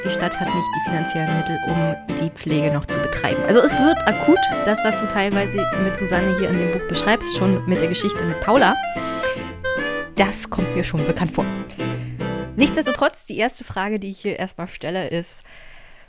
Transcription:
X:1
M:4/4
L:1/8
Q:"Swing" 1/4=148
K:Am
V:1 name="Clarinet"
(3c e g b a g4- | g2 z4 d B | c e g e f g e f | e G B e d B c _B |
B A ^G F E2 B G | (3A c e g f e c z c | d z6 z | z6 z d |]
V:2 name="Steel-string acoustic guitar"
[E,G,CEA] z [E,G,CEA] z [E,G,CEA] z [E,G,CEA] z | [D,F,CDA] z [D,F,CDA] z [D,F,CDA] z [D,F,CDA] z | [D,F,CDA] z [D,F,CDA] z [D,F,CDA] z [D,F,CDA] z | [E,G,CEA] z [E,G,CEA] z [E,G,CEA] z [E,G,CEA] z |
[E,B,D^G] z [E,B,DG] z [E,B,DG] z [E,B,DG] z | [F,CEA] z [F,CEA] z [F,CEA] z [F,CEA] z | [E,B,D^G] z [E,B,DG] z [E,B,DG] z [E,B,DG] z | [E,G,CEA] z [E,G,CEA] z [E,G,CEA] z [E,G,CEA] z |]
V:3 name="Steel-string acoustic guitar"
[E,G,CEA] z [E,G,CEA] z [E,G,CEA] z [E,G,CEA] z | [D,F,CDA] z [D,F,CDA] z [D,F,CDA] z [D,F,CDA] z | [D,F,CDA] z [D,F,CDA] z [D,F,CDA] z [D,F,CDA] z | [E,G,CEA] z [E,G,CEA] z [E,G,CEA] z [E,G,CEA] z |
[E,B,D^GB] z [E,B,DGB] z [E,B,DGB] z [E,B,DGB] z | [F,CEA] z [F,CEA] z [F,CEA] z [F,CEA] z | [E,B,D^GB] z [E,B,DGB] z [E,B,DGB] z [E,B,DGB] z | [E,G,CEA] z [E,G,CEA] z [E,G,CEA] z [E,G,CEA] z |]
V:4 name="Upright bass" clef=bass
E,,2 A,,2 G,,2 E,,2 | D,,2 G,, z F,,2 E,,2 | D,,2 C,,2 A,,,2 G,,,2 | A,,,2 B,,,2 C,,2 D,,2 |
E,,2 ^G,,2 B,,2 A,,2 | F,,2 G,,2 A,,2 F,,2 | E,,2 D,,2 B,,,2 ^G,,,2 | A,,, z B,,,2 C,,2 D,,2 |]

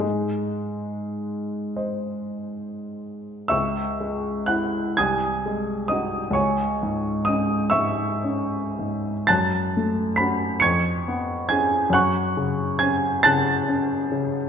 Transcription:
X:1
M:6/8
L:1/8
Q:3/8=44
K:C#m
V:1 name="Grand piano"
G,3 z3 | [ec'e']2 [ff'] [gd'g']2 [dd'] | [cgc']2 [dd'] [ec'e']3 | [af'a']2 [bb'] [c'g'c'']2 [gg'] |
[fc'f']2 [gg'] [af'a']3 |]
V:2 name="Grand piano" clef=bass
G,,3 [^Bd]3 | C,, G, E ^B,,, G, [DF] | C,, G,, C G,, C G,, | F,, A, [CF] ^E,, B, [CG] |
F,, C, C C, C C, |]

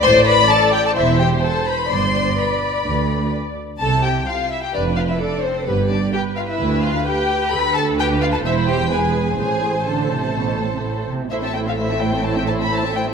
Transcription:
X:1
M:4/4
L:1/16
Q:1/4=128
K:Gmix
V:1 name="Violin section"
c'2 b2 a2 g a e2 g2 a2 b2 | c'4 b8 z4 | a2 g2 f2 e g d2 f e d2 c2 | B2 d2 g2 f e3 f2 g4 |
[K:Am] b2 a2 g2 f a e2 g2 ^g4 | ^g4 a8- a2 z2 | e a g f e2 g2 a g a b a2 g2 |]
V:2 name="Violin section"
c2 B2 A2 G A E2 G2 A2 B2 | c4 B8 z4 | A2 G2 F2 E G D2 F E D2 C2 | B,2 D2 G2 F E3 F2 G4 |
[K:Am] B2 A2 G2 F A E2 G2 ^G4 | ^G4 A8- A2 z2 | c [Ae] c [Ae] c [Ae] c [Ae] c [Ae] c [Ae] c [Ae] c [Ae] |]
V:3 name="Viola section"
d8 c8 | d12- d2 z2 | z8 B4 A4 | G4 B12 |
[K:Am] A4 B4 c4 B4 | c12- c2 z2 | [A,E] C [A,E] C [A,E] C [A,E] C [A,E] C [A,E] C [A,E] C [A,E] C |]
V:4 name="Cello section" clef=bass
A,,4 z4 E,,4 z4 | G,,4 z4 D,,4 z4 | C,4 z4 F,,4 z4 | G,,4 z4 D,,4 z4 |
[K:Am] D,,8 E,,8 | A,,4 D,2 C,2 B,,2 A,, C, A,,2 C, B,, | A,,16 |]
V:5 name="Double bass section" clef=bass
A,,,4 z4 E,,,4 z4 | G,,,4 z4 D,,4 z4 | C,,4 z4 F,,,4 z4 | G,,,4 z4 D,,4 z4 |
[K:Am] D,,8 E,,,8 | A,,,12- A,,,2 z2 | A,,,16 |]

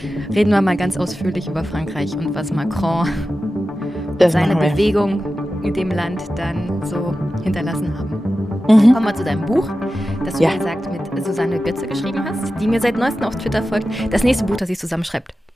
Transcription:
X:1
M:4/4
L:1/16
Q:1/4=115
K:Gdor
V:1 name="Synth arpeggio sound" clef=bass
D,, D,, A,, G,, D, D, D,, D,, A,, G,, D, D, D,, D,, A,, G,, | D, D, D,, D,, A,, G,, D, D, D,, D,, A,, G,, D, D, D,, D,, | A,, G,, D, D, D,, D,, A,, G,, D, D, D,, D,, A,, G,, D, D, | D,, D,, A,, G,, D, D, D,, D,, A,, G,, D, D, D,, D,, A,, G,, |
G,, G,, D, ^C, G, G, G,, G,, D, C, G, G, G,, G,, D, C, | G, G, G,, G,, D, ^C, G, G, G,, G,, D, C, G, G, G,, G,, | E,, ^C,, A,, A,, A,, A,, E,, C,, A,, A,, A,, A,, E,, C,, A,, A,, |]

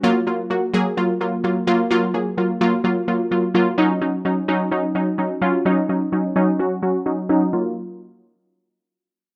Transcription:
X:1
M:4/4
L:1/8
Q:1/4=128
K:F#
V:1 name="Synth pluck"
[F,A,E] [F,A,E] [F,A,F] [F,A,G] [F,A,E] [F,A,E] [F,A,E] [F,A,E] | [F,A,E] [F,A,G] [F,A,E] [F,A,E] [F,A,E] [F,A,E] [F,A,E] [F,A,E] | [F,CD] [F,CD] [F,CD] [F,CD] [F,CD] [F,CD] [F,CD] [F,CE] | [F,CD] [F,CD] [F,CD] [F,CD] [F,CF] [F,CF] [F,CD] [F,CD] |
[F,A,E] z6 z |]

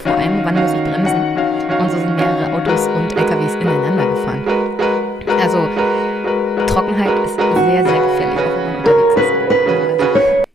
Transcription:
X:1
M:4/4
L:1/16
Q:1/4=92
K:G#dor
V:1 name="Nylon-string guitar"
z16 | z16 | z12 z2 F2- | F6 A2 B2 B4 c2 |]
V:2 name="Grand piano"
[D,CFe]3 [D,CFe]3 [D,CFf]2 [D,CFe]2 [D,CFe]3 [D,CFe]3 | [G,FAB]3 [G,FAB]3 [G,FAB]2 [G,FAB]3 [G,FAB] z [G,FAB] z2 | [G,FAB]3 [G,FAB]3 [G,FAB]2 [G,FAB]3 [G,FAB] z [G,FAB] z2 | [C,CFB]3 [C,CFB]3 [C,CFc]2 [C,CFB]3 [C,CFB] z [C,CFB] z2 |]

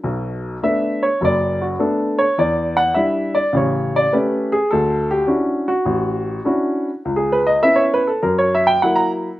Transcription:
X:1
M:4/4
L:1/16
Q:"Swing" 1/4=102
K:Bm
V:1 name="Grand piano"
z4 e2 c2 d2 F2 A2 c2 | d2 f2 e2 d2 c2 d2 B2 ^G2 | A2 G2 z2 F6 z4 | z ^G B ^d e c B A ^A c e =g f ^a z2 |]
V:2 name="Grand piano"
[B,,,B,,]4 [A,B,D]2 z2 [F,,,F,,]4 [A,B,D]2 z2 | E,,4 [G,DE]2 z2 [A,,,C,]4 [A,CG]2 z2 | D,,4 [CDEF]2 z2 A,,,4 [CDEF]2 z2 | C,,4 [B,CE]2 z2 F,,4 [F,^A,E]2 z2 |]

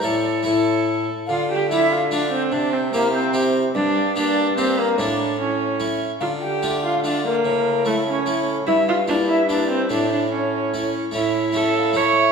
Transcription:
X:1
M:3/4
L:1/8
Q:1/4=146
K:Aphr
V:1 name="Recorder"
d d ^c3 z | f g e f d c | d c B c2 z | d2 d2 c B |
d2 ^c3 z | f g2 f d B- | B2 A ^c2 z | e f d e d c |
d d ^c3 z | ^c2 e f e e |]
V:2 name="Viola"
A2 A3 z | F G E F D C | D C B, C2 z | D2 D2 C B, |
D2 ^C3 z | F G2 F D B,- | B,2 A, ^C2 z | E F D E D C |
D D ^C3 z | E2 A2 ^c2 |]
V:3 name="Harpsichord"
[A,EA]2 [A,EA]4 | z2 [A,DF]2 [A,DF]2 | z2 [CEG]2 [CEG]2 | z2 [B,DG]2 [B,DG]2 |
[A,DE]2 z2 [A,E]2 | z2 [A,DF]2 [A,DF]2 | z2 [A,E]2 [A,E]2 | z2 [B,E]2 [B,E]2 |
[A,E]2 z2 [A,E]2 | [A,^CE]2 [A,CE]2 [A,CE]2 |]
V:4 name="Harpsichord" clef=bass
A,,2 A,,3 z | D,6 | C,6 | G,,6 |
A,,4- A,, z | D,6 | ^C,6 | G,,6 |
A,,4- A,, z | A,,6 |]
V:5 name="Bassoon" clef=bass
A,,2 A,,3 z | D,6 | C,6 | G,,6 |
A,,4- A,, z | D,6 | A,,6 | G,,6 |
A,,4- A,, z | A,,6 |]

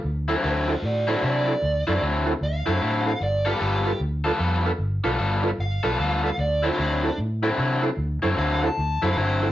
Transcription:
X:1
M:4/4
L:1/16
Q:"Swing" 1/4=151
K:Dmix
V:1 name="Lead electric guitar"
z4 [Ac]2 [Ac]2 [Fd]2 [Fd]2 d4- | d4 z4 =f6 f2 | d2 G2 G4 z8 | z8 =f6 f2 |
d2 =F2 D4 z8 | z4 =f2 a4 f2 c2 c2 |]
V:2 name="Tonewheel organ"
z2 [EFAc] z3 [EFAd] z3 [EFAc] z3 [EFAd] z | z2 [EFAc] z3 [EFAc] z3 [EFAc] z3 [EFAc] z | z2 [D=FAB] z3 [DFAB] z3 [DFAB] z3 [DFAB] z | z2 [D=FAB] z3 [DFAB] z3 [DFAB] z3 [DFAB] z |
z2 [EFAc] z3 [EFAc] z3 [EFAd] z3 [EFAc] z | z2 [EFAc] z3 [EFAc] z3 [EFAc] z3 [EFAc] z |]
V:3 name="Overdriven electric guitar"
z2 [D,F,CE]2 [D,F,CE]2 z4 [D,F,CE]2 [D,F,CE]2 z2 | z2 [D,F,CE]2 [D,F,CE]2 z4 [D,F,CE]2 [D,F,CE]2 z2 | z2 [G,B,=FA]2 [G,B,FA]2 z4 [G,B,FA]2 [G,B,FA]2 z2 | z2 [G,B,=FA]2 [G,B,FA]2 z4 [G,B,FA]2 [G,B,FA]2 z2 |
z2 [D,F,CE]2 [D,F,CE]2 z4 [D,F,CE]2 [D,F,CE]2 z2 | z2 [D,F,CE]2 [D,F,CE]2 z4 [D,F,CE]2 [D,F,CE]2 z2 |]
V:4 name="Fingered electric bass" clef=bass
D,,4 D,,4 A,,4 C,4 | D,,2 F,,2 D,,4 D,,2 F,,2 A,,4 | G,,,4 G,,,4 D,,4 =F,,4 | G,,,2 B,,,2 G,,,4 G,,,2 B,,,2 D,,4 |
D,,4 D,,4 A,,4 C,4 | D,,2 F,,2 D,,4 D,,2 F,,2 G,,,4 |]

